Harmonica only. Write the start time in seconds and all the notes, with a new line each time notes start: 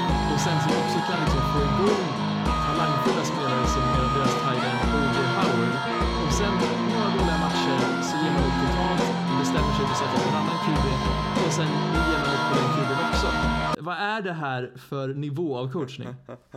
Already playing: A#5
0.11 G#5
0.40 G#5
0.70 G#5
1.13 F5
1.26 D#5
1.87 C#5
2.47 D#5
2.77 D#5
3.06 C5
3.38 D#5
3.66 D#5
4.56 G5
4.85 F5
5.13 F5
5.44 F5
5.89 D#5
6.04 C#5
6.61 C5
7.22 G#5
7.49 G#5
7.78 F5
8.07 G#5
8.38 G#5
8.95 G5
9.56 C6
9.85 C6
10.14 A#5
10.43 C6
10.72 C6
11.94 F5
12.23 F5
12.53 D#5
12.76 D#5
12.81 F5
13.11 F5
13.68 D#5